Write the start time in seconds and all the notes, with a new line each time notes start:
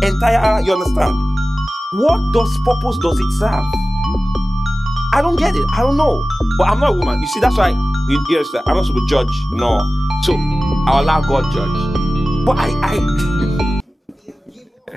Already playing: F1
0.03 F6
0.14 A1
0.29 F1
0.44 G1 A5
0.76 C#6
0.85 G1
1.06 G1 D6
1.37 F6
1.58 C#6
1.68 D6
2.09 G1 D6
2.40 C#6
2.71 D6
2.91 G2
3.01 G1 E6
3.12 G1
3.22 D6
3.53 A5
3.73 D1 A5
4.04 D2 C#6
4.14 D1
4.35 D1 D6
4.66 F6
4.86 E1 C#6
4.96 D6
5.12 D1
5.38 D1 D6
5.69 C#6
5.99 D6
6.30 E6
6.40 F1
6.51 F6
6.61 F6
6.71 A1
6.87 F1
7.02 G1 A5
7.33 C#6
7.43 G1
7.64 G1 D6
7.94 F6
8.15 C#6
8.25 D6
8.66 G1 D6
8.97 C#6
9.28 D6
9.49 G2
9.59 G1 E6
9.69 G1
9.80 D6
10.10 A5
10.31 D1 D3 A5
10.51 F3
10.62 D2 C#6
10.72 D1
10.92 D1 D4 D6
11.23 F6
11.33 D3
11.44 E1 C#6
11.54 F3 D6
11.69 D1
11.75 A3
11.95 D1 D3 D6
12.16 F3
12.26 C#6
12.57 D4 D6
12.88 E6
12.98 F1 D3
13.08 F6
13.18 F3 F6
13.29 A1
13.39 A3
13.44 F1
13.59 G1 G3 A5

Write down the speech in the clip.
entire? You understand? What does purpose does it serve? I don't get it. I don't know. But I'm not a woman. You see, that's why you, you understand. I'm not supposed to judge. No. So I'll allow God judge. But I I